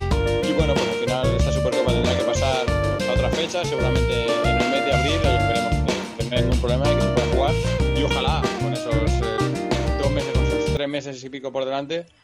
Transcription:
Already playing: F1 G4
0.11 G1 A#3 D4 F4 A#4, muted hollow-body jazz guitar stroke, kick, closed hi-hat, muted conga
0.26 F4 A#4 D5, closed hi-hat, muted conga
0.43 C5, muted hollow-body jazz guitar stroke, closed hi-hat, high conga
0.59 D2 A#4, muted hollow-body jazz guitar stroke, kick, closed hi-hat
0.75 muted hollow-body jazz guitar stroke, snare, high conga
0.91 muted hollow-body jazz guitar stroke, closed hi-hat, muted conga
1.07 C5, muted fingered electric bass stroke, closed hi-hat, low conga
1.23 A#1 F4 A#4 C#5 D5, closed hi-hat, low conga
1.39 D2 D5, muted hollow-body jazz guitar stroke, kick, closed hi-hat, muted conga
1.55 muted hollow-body jazz guitar stroke, closed hi-hat, muted conga
1.71 A#3 D4 F4 A4 A#4 C5 D5, closed hi-hat
1.86 A#1 F4 A#4 E5, closed hi-hat, high conga
2.03 F2 D5, muted hollow-body jazz guitar stroke, snare
2.19 F4 A#4 D5, closed hi-hat, muted conga
2.35 F1 C5, muted hollow-body jazz guitar stroke, open hi-hat, low conga
2.51 A#4, muted hollow-body jazz guitar stroke, snare, closed hi-hat
2.67 G1 A#3 D4 F4 A4 D5, muted hollow-body jazz guitar stroke, kick, closed hi-hat, muted conga
2.83 F4 A#4 D5, closed hi-hat, muted conga
2.98 C5, muted hollow-body jazz guitar stroke, closed hi-hat, high conga
3.14 A#1, muted hollow-body jazz guitar stroke, kick, closed hi-hat
3.30 muted hollow-body jazz guitar stroke, snare, muted conga, high conga
3.47 muted hollow-body jazz guitar stroke, closed hi-hat, muted conga
3.63 A#4, muted fingered electric bass stroke, closed hi-hat, low conga
3.78 C2 F4 A#4 D5, closed hi-hat, low conga
3.94 A#1, muted hollow-body jazz guitar stroke, kick, closed hi-hat, muted conga
4.10 muted hollow-body jazz guitar stroke, closed hi-hat, muted conga
4.26 A3 D4 F4 A4 A#4 D5, snare, closed hi-hat
4.34 A#3
4.42 C2 F4 A#4 E5 F5, closed hi-hat, high conga
4.59 muted hollow-body jazz guitar stroke, snare, muted conga
4.75 F4 A#4 D5, closed hi-hat, muted conga
4.91 D2 F5, muted hollow-body jazz guitar stroke, open hi-hat, low conga
5.06 F1 D5, muted hollow-body jazz guitar stroke, snare, closed hi-hat
5.23 G1 A#3 D4 F4 A4 F5, muted hollow-body jazz guitar stroke, kick, closed hi-hat, muted conga
5.38 F4 A#4 D5, closed hi-hat, muted conga
5.55 muted hollow-body jazz guitar stroke, closed hi-hat, high conga
5.71 D2, muted hollow-body jazz guitar stroke, kick, closed hi-hat
5.87 muted hollow-body jazz guitar stroke, snare, high conga
6.04 muted hollow-body jazz guitar stroke, closed hi-hat, muted conga
6.20 muted fingered electric bass stroke, closed hi-hat, low conga
6.35 A#1 F4 A#4 D5, closed hi-hat, low conga
6.52 muted hollow-body jazz guitar stroke, kick, closed hi-hat, high conga
6.68 D2, muted hollow-body jazz guitar stroke, closed hi-hat
6.84 A#1 A#3 D4 F4 A#4 D5, closed hi-hat
7.00 C2 F4 A#4 E5, closed hi-hat, high conga
7.15 D2 A#4, muted hollow-body jazz guitar stroke, snare
7.31 F4 A#4 D5, kick, closed hi-hat
7.47 A1 A#4, muted hollow-body jazz guitar stroke, open hi-hat, low conga
7.64 A#1 C5, muted hollow-body jazz guitar stroke, snare, closed hi-hat
7.79 C2 A#3 D4 D#4 G4 A#4, muted hollow-body jazz guitar stroke, kick, closed hi-hat
7.95 D#4 A#4 D5, closed hi-hat
8.10 A#4, muted hollow-body jazz guitar stroke, closed hi-hat, high conga
8.28 D2, muted hollow-body jazz guitar stroke, kick, closed hi-hat
8.42 G4, muted hollow-body jazz guitar stroke, snare, high conga
8.57 C3 F4, muted hollow-body jazz guitar stroke, closed hi-hat, muted conga
8.73 D#4, closed hi-hat
8.90 C2 D4 A#4 D5, closed hi-hat, low conga
8.94 D#4
9.06 C2 F4, kick, closed hi-hat, high conga
9.22 G4, muted hollow-body jazz guitar stroke, closed hi-hat, muted conga
9.38 C3 A#3 D4 D#4 G4 A#4, snare, closed hi-hat
9.42 D5
9.54 F4 A#4 D#5, closed hi-hat, high conga
9.58 D#4
9.71 C2 D#4 A#4 D5, snare, muted conga
9.84 G4 A#4, kick, closed hi-hat, muted conga
10.02 A#1 C5, muted hollow-body jazz guitar stroke, closed hi-hat, low conga
10.19 A#4, muted hollow-body jazz guitar stroke, snare, closed hi-hat
10.35 C2 A#3 D4 D#4 G4, muted hollow-body jazz guitar stroke, kick, closed hi-hat, muted conga
10.50 D#4 A#4 D5, closed hi-hat, muted conga
10.66 D2, muted hollow-body jazz guitar stroke, closed hi-hat, high conga

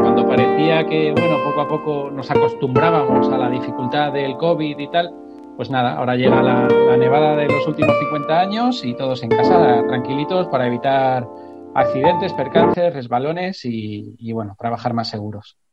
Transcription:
Already playing: G3 A#3 D4 D#4 F4
0.00 G4
0.37 G4
1.16 C5
2.35 A#4
2.75 A4
3.08 A3 C4 D4
3.13 F4 A4
6.25 G3 A#3 D4
6.30 F4 A#4
6.70 A#4
7.49 C5
7.82 D#5
7.88 D5
9.31 A4
9.41 A3 C4 D4
9.46 F4 G#4
9.54 A4
11.79 D5
12.04 A5
12.55 G3 A#3 D4
12.60 F4 A4

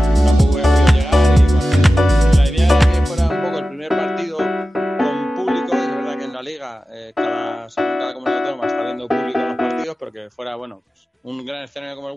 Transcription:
Already playing: A1 A3 D4 F#4 A4 E5
0.03 closed hi-hat, shaker
0.15 C#2, open hi-hat, shaker
0.28 closed hi-hat, shaker
0.40 kick, closed hi-hat, shaker
0.52 closed hi-hat, shaker
0.64 D2 D4 F#4 A4 D5, open hi-hat, shaker
0.76 closed hi-hat, shaker
0.88 kick, clap, closed hi-hat, shaker
1.00 closed hi-hat, shaker
1.12 D2 D3 B3 D4 F#4 B4 D5, open hi-hat, shaker
1.24 closed hi-hat, shaker
1.37 kick, closed hi-hat, shaker
1.49 closed hi-hat, shaker
1.61 open hi-hat, shaker
1.73 F#2, clap, closed hi-hat, shaker
1.85 kick, clap, closed hi-hat, shaker
1.97 D4 F#4 B4 D5, closed hi-hat, shaker
2.09 A1, open hi-hat, shaker
2.21 closed hi-hat, shaker
2.33 kick, closed hi-hat, shaker
2.46 closed hi-hat, shaker
2.57 D2, open hi-hat, shaker
2.69 D4 F#4 B4 D5, closed hi-hat, shaker
2.81 kick, clap, closed hi-hat, shaker
2.94 closed hi-hat, shaker
3.06 open hi-hat, shaker
3.18 D2, closed hi-hat, shaker
3.30 G3 E4 F#4
3.90 G3 E4 F#4
4.39 G3 E4 F#4
4.75 G3 E4 F#4
4.99 B3 C#4 A4
5.47 B3 C#4 A4
5.72 B3 C#4 G4
7.17 D4 E4 F#4
7.77 D4 E4 F#4
8.26 D4 E4 F#4
8.62 D4 E4 F#4
9.10 B3 E4 G4
9.34 B3 E4 G4
9.59 B3 E4 F#4

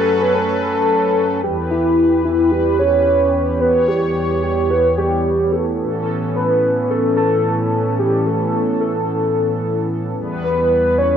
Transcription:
Already playing: F#2 F#3 C#4 A4 B4
0.21 B4
0.35 A4
0.62 A4
1.43 E2 E3 B3 G4 B4
1.70 E4
2.25 E4
2.52 G4
2.79 C#5
3.61 B4 C#5
3.88 G4
4.43 G4
4.70 B4
4.98 G4
5.52 A4
5.80 A2 C#4 A4
6.35 B4
6.90 A4
7.17 A4
7.99 G4
8.26 A4
8.81 A4
10.16 E2 G3 B3 B4
10.44 B4
10.98 C#5

